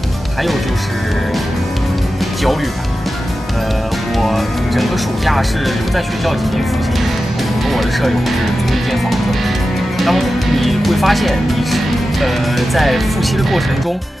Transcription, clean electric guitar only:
0.03 1.12 E2 medium
0.47 1.54 B3 medium
0.68 1.77 E4 medium
0.89 1.32 G3 medium
1.11 1.77 E3 medium
1.33 1.77 G3 medium
1.54 2.20 B3 medium
1.76 2.85 B2 medium
2.20 3.29 D#4 medium
2.41 3.50 F#4 medium
2.63 3.07 B3 medium
2.85 3.50 F#3 medium
3.08 3.51 B3 medium
3.30 3.51 D#4 medium
3.51 4.59 G#2 medium
3.94 5.02 D#4 medium
4.16 5.24 G#4 medium
4.37 4.80 B3 medium
4.59 5.24 G#3 medium
4.81 5.24 B3 medium
5.03 5.24 D#4 medium
5.24 6.32 F2 medium
5.66 6.74 C4 medium
5.88 6.96 F4 medium
6.11 6.52 A3 medium
6.31 6.96 F3 medium
6.53 6.96 A3 medium
6.75 6.97 C4 medium
6.97 8.05 E2 medium
7.17 7.82 G3 medium
7.39 8.48 E4 medium
7.60 8.46 B3 medium
7.83 8.24 G3 medium
8.03 8.69 E3 medium
8.26 8.69 G3 medium
8.47 8.90 B3 medium
8.68 9.77 B2 medium
8.90 9.54 B3 medium
9.12 10.20 F#4 medium
9.33 10.19 D#4 medium
9.55 9.98 B3 medium
9.77 10.42 F#3 medium
9.99 10.42 B3 medium
10.20 10.42 D#4 medium

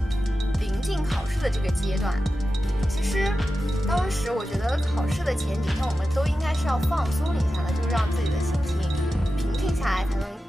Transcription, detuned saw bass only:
0.00 0.79 G1 loud
0.83 2.22 G1 medium
2.26 3.08 G1 loud
3.12 4.22 G1 medium
4.54 5.37 D2 loud
5.40 6.79 D2 medium
6.83 7.65 D2 loud
7.69 9.08 D2 medium
9.12 9.94 G1 loud
9.97 10.22 G1 medium

